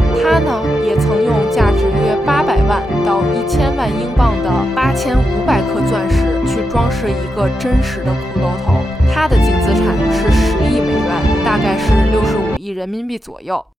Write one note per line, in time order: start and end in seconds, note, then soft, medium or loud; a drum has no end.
0.00 0.30 F3 medium
0.00 0.31 A4 medium
0.00 0.29 D5 soft
0.10 0.32 A#4 medium
0.30 0.39 D2 medium
0.30 0.40 D3 medium
0.30 0.63 F3 medium
0.30 1.60 A4 medium
0.30 0.64 A4 soft
0.30 0.61 D5 soft
0.62 0.71 D2 soft
0.62 0.72 D3 medium
0.62 0.95 F3 soft
0.62 0.95 A4 soft
0.62 0.95 D5 soft
0.95 1.03 D2 medium
0.95 1.04 D3 medium
0.95 1.26 F3 soft
0.95 1.26 A4 soft
0.95 1.27 D5 soft
1.27 1.35 D2 medium
1.27 1.35 D3 medium
1.27 1.59 F3 soft
1.27 1.59 A4 medium
1.27 1.59 D5 soft
1.59 1.67 D2 medium
1.59 1.67 D3 medium
1.59 1.89 F3 medium
1.59 2.89 G4 medium
1.59 1.91 A4 medium
1.59 1.91 D5 soft
1.59 taiko medium
1.91 2.00 D2 soft
1.91 2.00 D3 medium
1.91 2.22 F3 soft
1.91 2.23 A4 soft
1.91 2.23 D5 soft
2.24 2.32 D2 soft
2.24 2.32 D3 soft
2.24 2.54 F3 medium
2.24 2.53 A4 soft
2.24 2.56 D5 soft
2.54 2.65 D2 medium
2.54 2.64 D3 soft
2.54 2.87 F3 soft
2.54 2.86 A4 soft
2.54 2.87 D5 soft
2.54 taiko medium
2.87 2.97 D2 medium
2.87 2.96 D3 soft
2.87 3.18 F3 soft
2.87 3.85 F4 medium
2.87 3.19 A4 soft
2.87 3.20 D5 soft
3.20 3.29 D2 soft
3.20 3.28 D3 soft
3.20 3.51 F3 soft
3.20 3.51 A4 soft
3.20 3.51 D5 soft
3.52 3.61 D2 medium
3.52 3.61 D3 soft
3.52 3.83 F3 soft
3.52 3.83 A4 soft
3.52 3.84 D5 soft
3.52 taiko medium
3.84 3.93 D2 medium
3.84 3.93 D3 soft
3.84 4.16 F3 soft
3.84 4.16 A4 soft
3.84 4.17 D5 soft
4.16 4.25 C2 medium
4.16 4.25 C3 soft
4.16 4.47 G3 soft
4.16 4.77 E4 medium
4.16 4.49 C5 medium
4.16 4.48 E5 soft
4.16 taiko medium
4.48 4.57 C2 soft
4.48 4.57 C3 soft
4.48 4.80 G3 soft
4.48 4.82 C5 soft
4.48 4.80 E5 soft
4.81 4.90 C2 soft
4.81 4.90 C3 soft
4.81 5.13 G3 soft
4.81 5.03 F4 medium
4.81 5.14 C5 soft
4.81 5.13 E5 soft
5.02 5.23 G4 medium
5.14 5.23 C2 soft
5.14 5.23 C3 soft
5.14 5.45 G3 soft
5.14 5.46 C5 soft
5.14 5.46 E5 soft
5.14 taiko medium
5.25 5.46 F4 medium
5.46 5.55 C2 medium
5.46 5.54 C3 soft
5.46 5.77 G3 soft
5.46 6.74 E4 medium
5.46 5.78 C5 soft
5.46 5.78 E5 soft
5.78 5.87 C2 soft
5.78 5.86 C3 soft
5.78 6.09 G3 soft
5.78 6.10 C5 soft
5.78 6.10 E5 soft
6.10 6.19 C2 soft
6.10 6.18 C3 soft
6.10 6.42 G3 soft
6.10 6.43 C5 soft
6.10 6.42 E5 soft
6.10 taiko medium
6.43 6.52 C2 soft
6.43 6.51 C3 soft
6.43 6.74 G3 soft
6.43 6.75 C5 soft
6.43 6.74 E5 soft
6.74 6.84 C2 soft
6.74 6.83 C3 soft
6.74 7.06 G3 soft
6.74 8.95 C4 medium
6.74 7.07 C5 soft
6.74 7.06 E5 soft
6.74 taiko medium
7.07 7.17 C2 soft
7.07 7.15 C3 soft
7.07 7.38 G3 soft
7.07 7.39 C5 soft
7.07 7.38 E5 soft
7.40 7.48 C2 soft
7.40 7.48 C3 soft
7.40 7.70 G3 soft
7.40 7.71 C5 soft
7.40 7.71 E5 soft
7.71 7.81 C2 soft
7.71 7.80 C3 soft
7.71 8.02 G3 soft
7.71 8.03 C5 soft
7.71 8.02 E5 soft
7.71 taiko medium
8.03 8.13 C2 soft
8.03 8.12 C3 soft
8.03 8.34 G3 soft
8.03 8.35 C5 soft
8.03 8.35 E5 soft
8.35 8.44 C2 soft
8.35 8.44 C3 soft
8.35 8.67 G3 soft
8.35 8.67 C5 soft
8.35 8.67 E5 soft
8.35 taiko high medium
8.68 8.76 C2 soft
8.68 8.77 C3 soft
8.68 8.98 G3 soft
8.68 9.00 C5 soft
8.68 8.99 E5 soft
8.68 taiko low-mid medium
8.99 9.08 C2 soft
8.99 9.10 C3 soft
8.99 9.31 G3 soft
8.99 9.32 C5 soft
8.99 9.31 E5 soft
8.99 taiko low medium
9.31 9.40 D2 medium
9.31 9.45 D2 medium
9.31 9.41 D2 medium
9.31 12.57 F3 medium
9.31 9.93 F3 medium
9.31 12.57 A3 medium
9.31 9.92 A3 medium
9.31 9.91 F4 medium
9.31 12.57 A4 medium
9.31 9.62 A4 medium
9.31 9.91 F5 medium
9.31 12.57 A5 medium
9.31 9.63 A5 medium
9.31 taiko medium
9.31 sub drop medium
9.63 9.71 D2 soft
9.63 9.77 D2 soft
9.63 9.73 D2 soft
9.63 9.73 F4 soft
9.63 9.74 F5 soft
9.94 10.03 D2 soft
9.94 10.08 D2 soft
9.94 10.05 D2 soft
9.94 10.28 G3 medium
9.94 10.06 D4 soft
9.94 10.59 E4 medium
9.94 10.60 E5 medium
9.98 10.61 E4 medium
9.98 10.06 D5 soft
10.27 10.35 D2 medium
10.27 10.41 D2 medium
10.27 10.37 D2 medium
10.27 10.60 F3 soft
10.27 10.58 A4 medium
10.27 10.58 A5 medium
10.27 taiko medium
10.59 10.72 D2 soft
10.59 10.67 D2 soft
10.59 10.69 D2 soft
10.59 11.89 D3 medium
10.59 10.92 A3 medium
10.59 11.88 D4 medium
10.59 10.69 F4 soft
10.59 11.88 D5 medium
10.59 10.69 F5 soft
10.91 10.99 D2 soft
10.91 11.05 D2 soft
10.91 11.01 D2 soft
10.91 11.88 G3 medium
10.91 11.00 D4 soft
10.91 11.01 D5 soft
11.23 11.31 D2 medium
11.23 11.37 D2 medium
11.23 11.33 D2 medium
11.23 11.54 A4 medium
11.23 11.54 A5 medium
11.23 taiko medium
11.56 11.64 D2 soft
11.56 11.69 D2 soft
11.56 11.65 D2 medium
11.56 11.65 F4 medium
11.56 11.65 F5 medium
11.87 11.96 D2 medium
11.87 11.97 D2 medium
11.87 12.02 D2 medium
11.87 12.54 A2 medium
11.87 12.20 F3 medium
11.87 12.52 A3 medium
11.87 12.18 A4 medium
11.87 12.51 A4 medium
11.87 12.18 A5 medium
11.87 taiko medium
12.20 12.29 D2 soft
12.20 12.33 D2 soft
12.20 12.29 D2 soft
12.20 12.52 G3 medium
12.20 12.29 F4 soft
12.20 12.29 F5 soft
12.52 12.57 D2 soft
12.52 12.57 A3 medium
12.52 12.57 C4 medium
12.52 12.57 D4 soft
12.52 12.57 C5 medium
12.52 12.57 D5 soft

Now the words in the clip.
他呢，也曾用价值约八百万到一千万英镑的八千五百颗钻石去装饰一个真实的骷髅头。他的净资产是十亿美元，大概是六十五亿人民币左右。